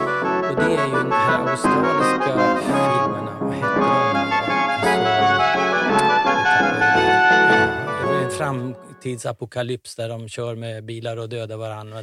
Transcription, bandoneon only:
0.06 B4 D5
0.24 A4 C#5
0.42 C#5 E5
0.59 E4 B4
0.77 C#5 E5
0.93 B4 D5
1.11 A4 C#5
1.28 E4 B4
1.46 C#5 E5
1.64 G#4 C5
1.82 A#4 C#5
1.99 C5 D#5
2.20 G#4 C5
2.37 C5 F5
2.54 C5 D#5
2.65 D5
2.73 G#4 C#5
3.62 B4 D5
3.80 G#4 C#5
4.14 F5 G#5
4.31 A5 C#6
4.50 G#5 C#6
4.68 F5 G#5
4.86 G#5 B5
5.04 C#5 E5
5.21 C#5 F#5
5.39 E5 G#5
5.56 C#5 E5
5.72 B4 D5
5.91 A4 C#5
6.08 B4 D5
6.26 C#5 F5
6.44 F#5 A5
6.62 F5 G#5
6.80 F#5 A5
7.87 B4 D5
8.02 C#5

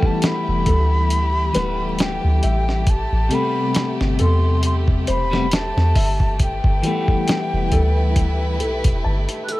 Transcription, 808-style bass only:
0.48 E1
0.67 D2
1.56 D1
2.24 D2
2.44 A1
3.12 A1
4.01 G1
4.21 E2
5.09 E1
5.77 E2
5.96 G1
6.65 G1
7.54 E1
7.72 D2
8.62 B1
8.85 E1
9.06 G1

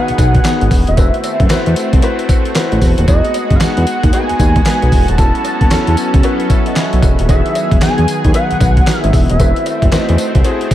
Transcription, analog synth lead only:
Already playing: F#5
0.88 E5
3.08 D#5
3.56 F5
3.61 F#5
4.14 G#5
5.09 A5
7.30 E5
7.82 G#5
8.35 F#5
9.00 E5
9.31 E5
9.98 D#5

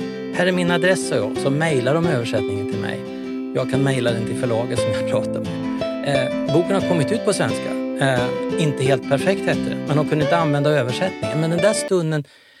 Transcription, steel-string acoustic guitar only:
0.00 C3 G3 C4 E4 G4
0.33 G3 C4 E4 G4
0.52 C4 E4 G4
0.85 C4 E4 G4
1.01 G3 C4 E4 G4
1.19 C4 E4 G4
1.35 C3 G3 C4 E4
1.68 G3 C4 E4 G4
2.03 C3 G3 C4 E4 G4
2.21 C4 E4 G4
2.56 C4 E4 G4
2.71 C3 G3 C4 E4 G4
3.05 G3 C4 E4 G4
3.24 C4 E4 G4
3.58 C4 E4 G4
3.73 G3 C4 E4 G4
3.92 C4 E4 G4
4.07 C3 G3 C4 E4 G4
4.41 G3 C4 E4 G4
4.76 A2 E3 A3 C4 E4
5.44 A2 E3 A3 C4 E4 B4
5.63 A3 C4 E4 B4
5.78 A3 C4 E4 B4
6.30 A3 C4 E4 B4
6.46 A3 C4 E4 B4
6.64 A3 C4 E4 B4
6.79 A2 E3 A3 C4 E4 B4
7.13 G3 C4 E4 G4
7.32 C4 E4 G4
7.48 C3 G3 C4 E4 G4
7.66 C4 E4 G4
8.16 C3 G3 C4 E4 G4
8.34 C4 E4 G4
8.49 G3 C4 E4 G4
9.03 C4 E4 G4
9.18 G3 C4 E4 G4
9.37 C4 E4 G4
9.52 C3 G3 C4 E4 G4
9.87 G3 C4 E4 G4
10.06 C4 E4 G4
10.21 D3 A3 D4 F#4 A4
10.39 D4 F#4 A4
10.88 D3 A3 D4 F#4 A4
11.07 D4 F#4 A4
11.23 A3 D4 F#4 A4
11.75 D4 F#4 A4

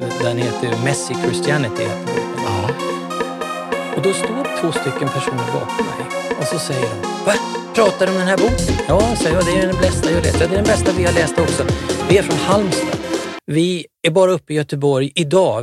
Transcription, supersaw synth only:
0.10 C5
0.41 G#4
0.72 F4
1.14 F4
1.45 F4
1.76 C#5
2.07 A#4
2.38 A#4
2.79 C#5
3.10 D#5
3.41 D#5
3.72 C#5
4.03 C#5
4.45 D#5
4.76 F5
5.07 C#5
5.38 A#4
5.69 A#4
6.10 C#5
6.41 D#5
6.72 C#5
7.03 G#4
7.34 A#4
7.76 C#5
8.07 C#5
8.38 C5
8.69 G#4
9.00 G#4
9.41 C5
9.72 C5
10.03 A#4
10.34 F4
10.65 F4
11.07 A#4
11.38 C5
11.69 C5
12.00 G#4
12.31 G#4
12.72 C5
13.03 C5

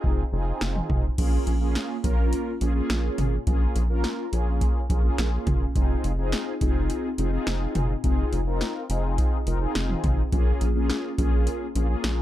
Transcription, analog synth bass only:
0.04 F1
0.33 F1
0.61 F1
0.90 F1
1.18 A#1
1.47 A#1
2.04 A#1
2.61 A#1
2.90 A#1
3.18 G#1
3.47 A#1
3.76 A#1
4.33 A#1
4.90 A#1
5.18 A#1
5.47 F#1
5.76 F1
6.04 F1
6.61 F1
7.18 F1
7.47 F1
7.76 F#1
8.04 F1
8.33 F1
8.90 F1
9.47 F1
9.75 F1
10.04 G#1
10.33 A#1
10.61 A#1
11.18 A#1
11.76 A#1
12.04 A#1

